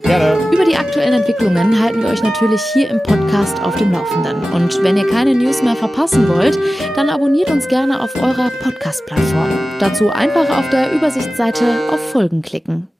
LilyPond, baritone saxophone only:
\new Staff \with { instrumentName = "Baritone saxophone" } { \clef bass \time 9/8 \tempo 4. = 59 c8 r1 | c4. c2 ees4 | c8 r1 | c4. c2 ees4 | }